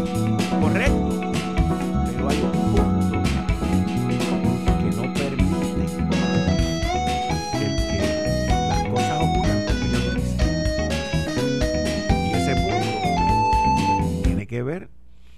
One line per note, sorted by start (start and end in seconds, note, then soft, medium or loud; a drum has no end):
0.00 0.32 F#3 medium
0.00 2.73 A3 medium
0.00 0.33 B3 medium
0.00 0.33 E4 medium
0.00 0.33 B4 loud
0.00 6.54 F#5 medium
0.00 0.84 D6 medium
0.00 6.55 E6 medium
0.00 muted fingered electric bass stroke soft
0.05 snare soft
0.05 high conga medium
0.15 0.35 A2 medium
0.15 closed hi-hat medium
0.27 0.40 B3 medium
0.27 high conga medium
0.38 0.49 F#3 medium
0.38 0.50 B3 medium
0.38 0.50 E4 medium
0.38 0.50 G#4 medium
0.38 snare loud
0.38 closed hi-hat medium
0.51 0.82 F#3 medium
0.51 0.83 B3 medium
0.51 0.83 E4 medium
0.51 0.83 F#4 medium
0.51 muted fingered electric bass stroke soft
0.51 high conga medium
0.61 0.73 A2 medium
0.61 0.75 A3 medium
0.61 open hi-hat medium
0.61 low conga medium
0.85 1.07 D2 medium
0.85 1.60 F#3 medium
0.85 1.61 B3 medium
0.85 0.99 B3 medium
0.85 1.60 E4 medium
0.85 1.61 A4 loud
0.85 2.74 C#6 medium
0.85 kick loud
0.85 closed hi-hat medium
0.98 high conga medium
1.11 closed hi-hat medium
1.23 1.36 F#4 medium
1.32 snare loud
1.32 closed hi-hat medium
1.32 low conga medium
1.57 1.69 E2 medium
1.57 1.70 E4 medium
1.57 kick medium
1.57 open hi-hat medium
1.57 low conga medium
1.70 2.23 F#3 medium
1.70 2.23 B3 medium
1.70 2.23 E4 medium
1.70 2.23 F#4 loud
1.80 1.94 C#4 medium
1.80 muted fingered electric bass stroke soft
1.80 closed hi-hat medium
1.94 2.04 D2 medium
1.94 high conga medium
2.06 closed hi-hat medium
2.18 2.39 D2 medium
2.18 2.32 B3 medium
2.18 high conga medium
2.29 2.41 F#3 medium
2.29 2.41 B3 medium
2.29 2.41 E4 medium
2.29 2.41 A4 medium
2.29 snare loud
2.29 closed hi-hat medium
2.41 2.74 F#3 medium
2.41 2.74 B3 medium
2.41 2.74 E4 medium
2.41 2.74 G#4 medium
2.41 high conga medium
2.53 2.67 A3 medium
2.53 open hi-hat medium
2.53 low conga medium
2.66 2.76 A2 loud
2.77 3.09 F#2 medium
2.77 3.52 F#3 medium
2.77 2.90 B3 medium
2.77 3.52 B3 medium
2.77 3.52 E4 medium
2.77 6.55 G#4 medium
2.77 3.52 G#4 loud
2.77 6.55 G#5 medium
2.77 kick loud
2.77 closed hi-hat medium
2.90 high conga medium
3.01 closed hi-hat medium
3.14 3.23 F#2 medium
3.14 3.27 F#4 medium
3.24 3.36 C#2 medium
3.24 snare loud
3.24 closed hi-hat medium
3.24 low conga medium
3.48 3.62 E4 medium
3.48 muted fingered electric bass stroke soft
3.48 kick medium
3.48 open hi-hat medium
3.48 low conga medium
3.61 3.71 E2 medium
3.61 4.14 F#3 medium
3.61 4.14 B3 medium
3.61 4.14 E4 medium
3.61 4.15 G#4 loud
3.61 snare soft
3.73 3.84 F#2 medium
3.73 3.86 C#4 medium
3.73 closed hi-hat medium
3.86 muted fingered electric bass stroke soft
3.86 snare soft
3.86 high conga medium
3.96 4.17 B2 medium
3.96 closed hi-hat medium
4.09 4.22 B3 medium
4.09 snare soft
4.09 high conga medium
4.19 4.30 F#3 medium
4.19 4.31 B3 medium
4.19 4.31 E4 medium
4.19 4.32 B4 medium
4.19 snare loud
4.19 closed hi-hat medium
4.31 4.63 F#3 medium
4.31 4.64 B3 medium
4.31 4.64 E4 medium
4.31 4.64 A#4 medium
4.31 muted fingered electric bass stroke soft
4.31 high conga medium
4.44 4.55 B2 medium
4.44 4.57 A#3 medium
4.44 open hi-hat medium
4.44 low conga medium
4.67 4.88 E2 medium
4.67 5.42 F#3 medium
4.67 4.80 B3 medium
4.67 5.42 B3 medium
4.67 5.42 E4 medium
4.67 5.43 F#4 loud
4.67 kick loud
4.67 closed hi-hat medium
4.82 high conga medium
4.92 closed hi-hat medium
5.04 5.17 F#4 medium
5.15 snare loud
5.15 closed hi-hat medium
5.15 low conga medium
5.39 5.51 F#2 medium
5.39 5.52 E4 medium
5.39 kick medium
5.39 open hi-hat medium
5.52 6.05 F#3 medium
5.52 6.05 B3 medium
5.52 6.05 E4 medium
5.52 6.05 B4 loud
5.62 5.75 C#4 medium
5.62 muted fingered electric bass stroke soft
5.62 closed hi-hat medium
5.62 high conga medium
5.76 5.85 E2 medium
5.76 high conga medium
5.87 closed hi-hat medium
5.99 6.20 E2 medium
5.99 6.13 B3 medium
5.99 high conga medium
6.10 6.21 F#3 medium
6.10 6.21 B3 medium
6.10 6.21 E4 medium
6.10 6.22 A#4 medium
6.10 6.46 C#5 medium
6.10 snare medium
6.15 6.47 C#4 medium
6.22 6.54 F#3 medium
6.22 6.54 B3 medium
6.22 6.54 E4 medium
6.22 6.55 B4 medium
6.22 high tom medium
6.22 high conga medium
6.35 6.48 A#3 medium
6.35 mid tom medium
6.35 low conga medium
6.46 6.57 F#2 medium
6.46 6.84 E5 medium
6.46 floor tom medium
6.46 low conga medium
6.51 6.82 E4 medium
6.59 6.79 E2 medium
6.59 6.72 B3 medium
6.59 kick medium
6.59 closed hi-hat medium
6.82 7.28 F#4 medium
6.82 7.31 F#5 medium
6.82 muted fingered electric bass stroke soft
6.82 kick medium
6.82 closed hi-hat medium
6.94 7.16 D#2 medium
6.94 7.48 G#3 medium
6.94 7.48 C#4 medium
6.94 7.48 F#4 medium
6.94 7.09 F#4 medium
6.94 7.48 B4 medium
7.07 snare medium
7.07 closed hi-hat medium
7.21 snare soft
7.29 7.41 D#2 medium
7.29 7.43 E4 medium
7.29 7.53 G#4 medium
7.29 7.53 G#5 medium
7.29 open hi-hat medium
7.29 low conga medium
7.42 muted fingered electric bass stroke soft
7.53 7.74 C#3 medium
7.53 7.97 G#3 medium
7.53 7.97 C#4 medium
7.53 7.66 D#4 medium
7.53 7.98 E4 medium
7.53 7.97 F#4 medium
7.53 7.97 G#4 medium
7.53 7.99 E5 medium
7.53 closed hi-hat medium
7.78 muted fingered electric bass stroke soft
7.78 kick medium
7.78 closed hi-hat medium
7.90 8.12 D#2 medium
7.90 8.03 C#4 medium
7.90 high conga medium
8.00 8.44 G#3 medium
8.00 8.45 C#4 medium
8.00 8.46 D#4 medium
8.00 8.45 F#4 medium
8.00 8.45 G#4 medium
8.00 8.50 D#5 medium
8.00 snare loud
8.00 closed hi-hat medium
8.00 high conga soft
8.17 high conga medium
8.25 8.47 B1 medium
8.25 8.39 B3 medium
8.25 open hi-hat medium
8.25 high conga medium
8.25 low conga medium
8.48 8.82 E2 medium
8.48 8.82 G#3 medium
8.48 8.62 B3 medium
8.48 8.82 C#4 medium
8.48 8.82 F#4 medium
8.48 8.82 B4 medium
8.48 8.71 F#5 medium
8.48 kick loud
8.48 closed hi-hat medium
8.52 8.73 F#4 medium
8.71 8.78 G#5 medium
8.71 kick medium
8.71 closed hi-hat medium
8.77 8.83 G#4 medium
8.84 9.08 G#2 medium
8.84 9.17 G#3 medium
8.84 9.17 C#4 medium
8.84 9.17 F#4 medium
8.84 8.99 F#4 medium
8.84 9.17 B4 medium
8.96 9.43 F#4 medium
8.96 9.46 F#5 medium
8.96 snare medium
8.96 closed hi-hat medium
9.11 muted fingered electric bass stroke soft
9.20 9.42 E2 medium
9.20 9.42 G#3 medium
9.20 9.42 C#4 medium
9.20 9.34 E4 medium
9.20 9.43 F#4 medium
9.20 9.43 G#4 medium
9.20 closed hi-hat medium
9.20 low conga medium
9.35 kick medium
9.43 9.57 G#2 medium
9.43 9.98 G#3 medium
9.43 9.99 C#4 medium
9.43 9.57 D#4 medium
9.43 9.69 D#4 medium
9.43 9.99 F#4 medium
9.43 9.99 G#4 medium
9.43 9.69 D#5 medium
9.43 kick medium
9.43 closed hi-hat medium
9.67 10.13 B4 medium
9.67 muted fingered electric bass stroke soft
9.67 kick medium
9.67 closed hi-hat medium
9.72 10.16 B3 medium
9.82 10.13 B1 medium
9.82 9.95 C#4 medium
9.82 high conga medium
9.93 snare loud
9.93 closed hi-hat medium
9.93 high conga medium
10.05 10.69 G#3 medium
10.05 10.69 C#4 medium
10.05 10.69 F#4 medium
10.05 10.70 C#5 medium
10.05 high conga medium
10.16 10.38 B1 medium
10.16 10.29 B3 medium
10.16 open hi-hat medium
10.16 high conga medium
10.16 low conga medium
10.39 10.62 E2 medium
10.39 10.54 B3 medium
10.39 10.85 D#5 medium
10.39 kick loud
10.39 closed hi-hat medium
10.45 10.88 D#4 medium
10.65 kick medium
10.65 closed hi-hat medium
10.78 10.99 D#2 medium
10.78 11.31 G#3 medium
10.78 11.31 C#4 medium
10.78 10.92 F#4 medium
10.78 11.32 F#4 medium
10.78 11.32 G#4 medium
10.90 11.25 C#4 medium
10.90 11.24 C#5 medium
10.90 snare medium
10.90 closed hi-hat medium
11.04 snare soft
11.13 11.25 D#2 medium
11.13 11.26 E4 medium
11.13 open hi-hat medium
11.13 low conga medium
11.27 11.37 D#4 medium
11.27 11.38 D#5 medium
11.27 muted fingered electric bass stroke soft
11.36 11.58 C#3 medium
11.36 11.80 G#3 medium
11.36 11.60 B3 medium
11.36 11.80 C#4 medium
11.36 11.50 C#4 medium
11.36 11.80 F#4 medium
11.36 11.80 B4 medium
11.36 11.62 B4 medium
11.36 closed hi-hat medium
11.61 12.06 D#4 medium
11.61 12.10 D#5 medium
11.61 kick medium
11.61 closed hi-hat medium
11.74 11.95 D#2 medium
11.74 11.88 B3 medium
11.74 high conga medium
11.84 12.08 G#3 medium
11.84 12.09 C#4 medium
11.84 12.09 F#4 medium
11.84 12.09 G#4 medium
11.84 snare medium
11.84 closed hi-hat medium
11.84 high conga medium
11.98 high conga medium
12.09 12.30 F2 medium
12.09 12.22 A3 medium
12.09 12.63 A3 medium
12.09 12.63 D4 medium
12.09 12.32 G4 medium
12.09 12.64 G4 medium
12.09 12.64 B4 medium
12.09 12.34 G5 medium
12.09 kick medium
12.09 open hi-hat medium
12.09 high conga medium
12.09 low conga medium
12.33 12.65 F2 medium
12.33 12.47 C4 medium
12.33 12.69 F4 medium
12.33 12.71 F5 medium
12.33 closed hi-hat medium
12.57 kick medium
12.57 closed hi-hat medium
12.57 low conga medium
12.69 12.90 A2 medium
12.69 13.02 A3 medium
12.69 13.02 D4 medium
12.69 12.83 G4 medium
12.69 13.02 G4 medium
12.69 13.16 G4 medium
12.69 13.02 B4 medium
12.69 13.16 G5 medium
12.81 snare medium
12.81 closed hi-hat medium
12.94 muted fingered electric bass stroke soft
13.03 13.26 F2 medium
13.03 13.26 A3 medium
13.03 13.26 D4 medium
13.03 13.17 F4 medium
13.03 13.26 G4 medium
13.03 13.26 D5 medium
13.03 closed hi-hat medium
13.03 low conga medium
13.18 13.98 A4 medium
13.18 13.97 A5 medium
13.18 kick medium
13.27 13.40 A2 medium
13.27 13.83 A3 medium
13.27 13.41 D4 medium
13.27 13.83 D4 medium
13.27 13.83 G4 medium
13.27 13.83 B4 medium
13.27 kick medium
13.27 closed hi-hat medium
13.53 muted fingered electric bass stroke soft
13.53 kick medium
13.53 snare soft
13.53 closed hi-hat medium
13.64 13.75 C2 medium
13.64 13.78 C4 medium
13.64 high conga medium
13.76 13.98 G2 medium
13.76 snare medium
13.76 closed hi-hat medium
13.76 high conga medium
13.76 low conga medium
13.88 14.39 A3 medium
13.88 14.39 D4 medium
13.88 14.39 G4 medium
13.88 14.39 B4 medium
13.88 high conga medium
13.99 14.21 F2 medium
13.99 14.13 B3 medium
13.99 open hi-hat medium
13.99 high conga medium
13.99 low conga medium
14.24 14.39 F2 medium
14.24 14.37 C4 medium
14.24 kick loud
14.24 closed hi-hat medium